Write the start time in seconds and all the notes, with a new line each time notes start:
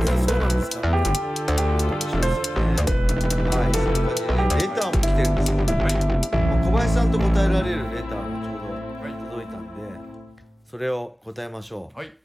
Already playing: A3 C4 E4 C5
0.07 B1, closed hi-hat
0.28 B4, closed hi-hat
0.40 B1
0.50 closed hi-hat
0.71 closed hi-hat
0.83 E2
0.93 G4
1.05 G1, closed hi-hat
1.15 D3 D4 F4 A4, closed hi-hat
1.36 closed hi-hat
1.48 D2, closed hi-hat
1.58 G4, closed hi-hat
1.79 closed hi-hat
2.01 closed hi-hat
2.13 E1
2.23 C5, closed hi-hat
2.44 closed hi-hat
2.56 A1
2.78 D2, closed hi-hat
2.87 E1 E3 E4 G4 B4, kick, closed hi-hat
3.09 E1, closed hi-hat
3.21 closed hi-hat
3.30 closed hi-hat
3.52 F1, closed hi-hat
3.74 A4, closed hi-hat
3.85 F1
3.95 closed hi-hat
4.17 closed hi-hat
4.29 B1
4.38 G4
4.50 D2, closed hi-hat
4.60 B3 D4 G4, closed hi-hat
4.82 closed hi-hat
4.93 G1, kick, closed hi-hat
5.03 E4, closed hi-hat
5.25 closed hi-hat
5.37 G1
5.46 closed hi-hat
5.68 E4, closed hi-hat
5.80 G1
5.89 closed hi-hat
6.01 closed hi-hat
6.23 closed hi-hat
6.32 A1 A2 A3 C4 E4, impact